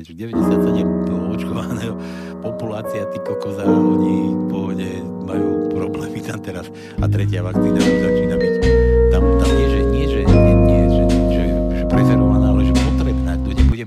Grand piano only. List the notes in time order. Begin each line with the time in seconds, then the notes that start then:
0.33 E2 E3
0.38 F#3 D#4
0.43 G#4
2.44 D#5
2.84 C#5
3.26 B4
3.63 G#2 D#3 F#3 B3
3.68 A#4
5.31 D#3 A#3 G#4
7.54 F#3 G#3 B3 D#4
9.18 A#3 C#4
10.25 F#3 A#3 C4
10.30 F4
11.91 C4 D#4 F#4